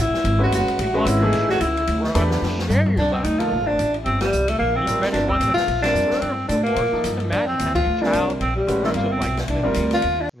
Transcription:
0.00 0.12 A1 loud
0.00 0.42 E4 medium
0.13 muted upright bass stroke soft
0.13 snare soft
0.24 0.51 G#1 loud
0.24 ride medium
0.39 0.76 G#3 medium
0.39 0.76 C#4 medium
0.39 0.76 F#4 medium
0.39 0.76 B4 medium
0.43 0.52 F#4 loud
0.51 0.66 F#1 medium
0.51 0.80 F#4 medium
0.51 hi-hat pedal medium
0.51 ride medium
0.68 muted upright bass stroke soft
0.68 ride medium
0.78 1.05 A1 medium
0.78 1.10 F#4 medium
0.78 ride medium
0.94 1.20 G#3 medium
0.94 1.20 C#4 medium
0.94 1.20 F#4 medium
0.94 1.21 B4 medium
1.05 1.32 G#1 loud
1.05 1.50 E4 medium
1.05 hi-hat pedal medium
1.05 ride medium
1.22 1.58 E3 medium
1.22 1.58 A3 medium
1.22 1.59 D#4 medium
1.22 1.59 G#4 medium
1.33 1.59 A1 medium
1.33 ride medium
1.49 1.62 F#4 loud
1.49 snare soft
1.60 1.87 C#2 medium
1.60 2.04 E4 medium
1.60 hi-hat pedal medium
1.60 ride medium
1.77 ride soft
1.87 2.14 D2 medium
1.87 ride medium
2.04 snare soft
2.15 2.41 E2 loud
2.15 2.55 A3 medium
2.15 2.55 D4 medium
2.15 2.55 G4 medium
2.15 2.55 B4 medium
2.15 hi-hat pedal medium
2.15 ride medium
2.31 snare medium
2.42 2.68 F2 loud
2.42 snare medium
2.59 snare medium
2.70 2.96 G2 loud
2.70 hi-hat pedal medium
2.70 high tom medium
2.86 floor tom medium
2.96 3.23 C2 medium
2.96 3.15 D4 medium
2.96 kick medium
2.96 crash medium
3.13 3.25 C4 medium
3.24 3.50 D2 medium
3.24 3.41 D#4 medium
3.24 hi-hat pedal soft
3.24 ride medium
3.39 3.49 F3 medium
3.39 3.49 A#3 medium
3.39 3.50 D#4 medium
3.39 3.68 F4 loud
3.39 3.50 A4 medium
3.39 ride medium
3.51 3.61 A#1 medium
3.61 3.69 G1 medium
3.67 3.78 F1 medium
3.67 3.94 D4 medium
3.79 4.05 A1 medium
3.79 hi-hat pedal soft
3.79 ride medium
3.94 ride soft
4.05 4.32 G1 medium
4.05 4.20 C4 medium
4.05 ride soft
4.21 4.51 G3 medium
4.21 snare medium
4.21 ride medium
4.32 4.59 C2 medium
4.32 hi-hat pedal medium
4.48 4.58 A3 loud
4.48 ride medium
4.58 4.85 A#1 medium
4.58 4.77 A#3 medium
4.76 5.03 C4 medium
4.86 5.01 A1 medium
4.86 5.26 G3 medium
4.86 5.27 C4 medium
4.86 5.27 F4 medium
4.86 5.27 A#4 medium
4.86 hi-hat pedal medium
4.86 ride medium
5.03 muted upright bass stroke soft
5.03 snare soft
5.03 ride soft
5.13 5.39 G1 medium
5.13 5.30 D4 medium
5.13 snare soft
5.13 ride medium
5.29 5.54 C4 medium
5.29 kick soft
5.40 5.55 A1 medium
5.40 hi-hat pedal medium
5.40 ride medium
5.54 5.81 F4 loud
5.54 muted upright bass stroke soft
5.54 snare medium
5.67 5.93 A#1 medium
5.67 ride medium
5.82 6.20 G3 medium
5.82 6.21 C4 medium
5.82 6.19 D4 loud
5.82 6.21 F4 medium
5.82 6.21 A#4 medium
5.82 snare medium
5.82 ride medium
5.94 6.09 F2 medium
5.94 hi-hat pedal soft
6.10 muted upright bass stroke soft
6.10 snare soft
6.21 6.48 G2 medium
6.21 6.47 C4 medium
6.21 ride medium
6.48 6.75 A2 medium
6.48 6.63 D4 medium
6.48 hi-hat pedal medium
6.48 ride medium
6.63 7.15 A#3 loud
6.63 ride soft
6.76 6.91 A#2 medium
6.76 ride medium
6.92 7.29 F3 medium
6.92 7.29 A#3 medium
6.92 7.29 D#4 medium
6.92 7.30 A4 medium
6.92 muted upright bass stroke soft
7.04 7.31 G2 medium
7.04 hi-hat pedal medium
7.04 ride medium
7.20 ride soft
7.31 7.58 F2 medium
7.31 7.49 D4 medium
7.31 ride medium
7.47 7.74 C4 medium
7.59 7.85 D#2 medium
7.59 hi-hat pedal medium
7.59 ride medium
7.75 8.04 F4 medium
7.75 kick medium
7.75 ride medium
7.86 8.12 D2 medium
8.01 8.38 G3 medium
8.01 8.38 C4 medium
8.01 8.29 D4 loud
8.01 8.38 F4 medium
8.01 8.38 A#4 medium
8.01 snare soft
8.13 8.39 C2 medium
8.13 hi-hat pedal soft
8.13 ride medium
8.30 ride soft
8.40 8.67 A#1 medium
8.40 8.56 C4 medium
8.40 ride medium
8.56 8.81 G3 medium
8.67 8.94 A1 medium
8.67 8.82 G#3 medium
8.67 8.82 C#4 medium
8.67 8.82 F#4 medium
8.67 8.82 B4 medium
8.67 hi-hat pedal soft
8.67 ride medium
8.82 9.07 G3 medium
8.82 8.89 A3 medium
8.82 9.07 C4 medium
8.82 9.07 F4 medium
8.82 9.07 A#4 medium
8.82 snare soft
8.94 9.20 G1 medium
8.94 9.13 A#3 medium
8.94 ride medium
9.12 9.38 C4 medium
9.21 9.48 B1 medium
9.21 hi-hat pedal medium
9.21 ride medium
9.37 snare soft
9.37 ride soft
9.48 9.57 C2 medium
9.48 9.64 D4 medium
9.48 ride medium
9.57 9.66 A#1 medium
9.63 9.75 F1 medium
9.63 10.00 G3 medium
9.63 10.00 C4 medium
9.63 10.01 F4 medium
9.63 10.01 A#4 medium
9.74 10.02 D2 medium
9.74 hi-hat pedal medium
9.74 ride medium
9.91 10.22 F4 loud
9.91 snare soft
9.91 ride soft
10.02 10.29 D#2 medium
10.02 ride medium
10.21 10.29 D4 loud

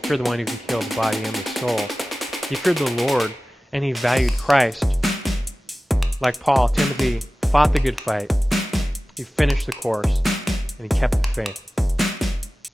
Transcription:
0.04 snare medium
0.04 closed hi-hat medium
0.25 kick loud
0.25 snare medium
0.25 closed hi-hat medium
0.47 snare medium
0.47 open hi-hat medium
0.69 kick medium
0.69 snare loud
0.69 closed hi-hat medium
0.81 snare medium
0.91 snare medium
0.91 closed hi-hat medium
1.03 snare medium
1.12 kick loud
1.12 snare loud
1.12 closed hi-hat medium
1.24 snare medium
1.24 closed hi-hat soft
1.34 snare loud
1.34 closed hi-hat medium
1.46 snare medium
1.46 closed hi-hat soft
1.56 kick loud
1.56 snare medium
1.56 closed hi-hat medium
1.68 snare medium
1.78 snare loud
1.78 closed hi-hat medium
1.90 snare medium
1.99 kick loud
1.99 snare loud
1.99 closed hi-hat medium
2.11 snare medium
2.21 snare loud
2.21 open hi-hat medium
2.33 snare medium
2.43 kick medium
2.43 snare loud
2.43 closed hi-hat medium
2.55 snare medium
2.65 snare loud
2.65 closed hi-hat medium
2.76 snare medium
2.86 kick loud
2.86 snare loud
2.86 closed hi-hat medium
2.98 snare medium
2.98 closed hi-hat soft
3.08 snare loud
3.08 open hi-hat medium
3.20 snare medium
3.20 closed hi-hat soft
3.95 snare medium
4.07 snare medium
4.17 kick loud
4.17 closed hi-hat medium
4.17 crash loud
4.29 finger snap medium
4.39 closed hi-hat medium
4.50 finger snap medium
4.60 closed hi-hat medium
4.72 closed hi-hat soft
4.82 kick loud
4.82 open hi-hat medium
4.94 closed hi-hat soft
5.04 snare loud
5.04 clap medium
5.04 closed hi-hat medium
5.25 kick medium
5.25 snare medium
5.25 closed hi-hat medium
5.47 closed hi-hat medium
5.69 open hi-hat medium
5.91 kick loud
5.91 closed hi-hat medium
6.03 finger snap medium
6.12 closed hi-hat medium
6.24 finger snap medium
6.34 closed hi-hat medium
6.46 closed hi-hat soft
6.56 kick loud
6.56 open hi-hat medium
6.68 closed hi-hat soft
6.78 snare loud
6.78 clap medium
6.78 closed hi-hat medium
6.99 finger snap medium
6.99 kick medium
6.99 snare medium
6.99 closed hi-hat medium
7.21 closed hi-hat medium
7.43 kick loud
7.43 open hi-hat medium
7.65 kick loud
7.65 closed hi-hat medium
7.76 finger snap medium
7.86 closed hi-hat medium
7.98 finger snap medium
8.08 closed hi-hat medium
8.20 closed hi-hat soft
8.30 kick loud
8.30 open hi-hat medium
8.42 closed hi-hat soft
8.52 snare loud
8.52 clap medium
8.52 closed hi-hat medium
8.73 kick medium
8.73 snare medium
8.73 closed hi-hat medium
8.95 closed hi-hat medium
9.17 open hi-hat medium
9.39 kick loud
9.39 closed hi-hat medium
9.50 finger snap medium
9.60 closed hi-hat medium
9.72 finger snap medium
9.82 closed hi-hat medium
9.94 closed hi-hat soft
10.04 kick loud
10.04 open hi-hat medium
10.16 closed hi-hat soft
10.26 snare loud
10.26 clap medium
10.26 closed hi-hat medium
10.47 finger snap medium
10.47 kick medium
10.47 snare medium
10.47 closed hi-hat medium
10.69 closed hi-hat medium
10.91 kick loud
10.91 open hi-hat medium
11.12 kick loud
11.12 closed hi-hat medium
11.24 finger snap medium
11.34 closed hi-hat medium
11.46 finger snap medium
11.56 closed hi-hat medium
11.68 closed hi-hat soft
11.78 kick loud
11.78 open hi-hat medium
11.89 closed hi-hat soft
11.99 snare loud
11.99 clap medium
11.99 closed hi-hat medium
12.21 kick medium
12.21 snare medium
12.21 closed hi-hat medium
12.43 closed hi-hat medium
12.65 open hi-hat medium

